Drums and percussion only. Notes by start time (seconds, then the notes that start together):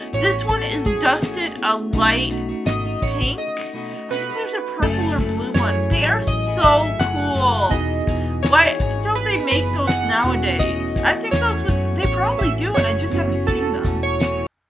0.13 closed hi-hat
0.49 kick, closed hi-hat
0.85 kick, closed hi-hat
1.06 snare
1.22 snare, closed hi-hat
1.56 closed hi-hat
1.93 kick, closed hi-hat
2.31 closed hi-hat
2.66 snare, closed hi-hat
3.02 kick, closed hi-hat
3.22 kick
4.82 kick, crash, tambourine
5.02 tambourine
5.18 kick, closed hi-hat, tambourine
5.54 snare, closed hi-hat, tambourine
5.91 kick, closed hi-hat
6.27 kick, closed hi-hat, tambourine
6.47 tambourine
6.63 kick, closed hi-hat
6.83 tambourine
6.99 snare, closed hi-hat, tambourine
7.35 closed hi-hat, tambourine
7.55 tambourine
7.71 kick, closed hi-hat, tambourine
7.91 tambourine
8.07 kick, closed hi-hat, tambourine
8.43 snare, closed hi-hat, tambourine
8.80 kick, closed hi-hat
8.99 tambourine
9.15 closed hi-hat, tambourine
9.35 tambourine
9.51 closed hi-hat
9.72 snare, tambourine
9.88 snare, closed hi-hat, tambourine
10.23 closed hi-hat, tambourine
10.44 tambourine
10.59 kick, closed hi-hat, tambourine
10.79 tambourine
10.96 kick, closed hi-hat, tambourine
11.16 tambourine
11.32 snare, closed hi-hat, tambourine
11.68 kick, closed hi-hat
11.88 tambourine
12.04 kick, closed hi-hat, tambourine
12.24 tambourine
12.40 kick, closed hi-hat
12.76 snare, closed hi-hat, tambourine
13.11 closed hi-hat, tambourine
13.32 tambourine
13.48 kick, closed hi-hat, tambourine
13.67 tambourine
13.84 kick, closed hi-hat, tambourine
14.04 tambourine
14.20 snare, closed hi-hat, tambourine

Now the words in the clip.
This one is dusted a light pink. I think there's a purple or blue one. They are so cool. Why don't they make those nowadays? I think those would they probably do, and I just haven't seen them.